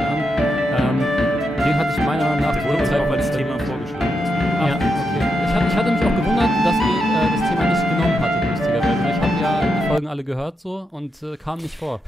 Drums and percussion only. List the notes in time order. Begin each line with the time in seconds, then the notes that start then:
0.18 frame drum
0.37 frame drum
0.58 frame drum
0.78 frame drum
1.18 frame drum
1.38 frame drum
1.58 frame drum
1.78 frame drum
1.98 frame drum
2.39 frame drum
2.59 frame drum
2.79 frame drum
3.19 frame drum
3.39 frame drum
3.59 frame drum
3.81 frame drum
4.01 frame drum
4.22 frame drum
4.40 frame drum
4.81 frame drum
5.01 frame drum
5.20 frame drum
5.41 frame drum
5.61 frame drum
6.02 frame drum
6.21 frame drum
6.40 frame drum
6.61 frame drum
6.81 frame drum
7.22 frame drum
7.42 frame drum
7.61 frame drum
8.02 frame drum
8.42 frame drum
8.83 frame drum
9.04 frame drum
9.23 frame drum
9.62 frame drum
9.82 frame drum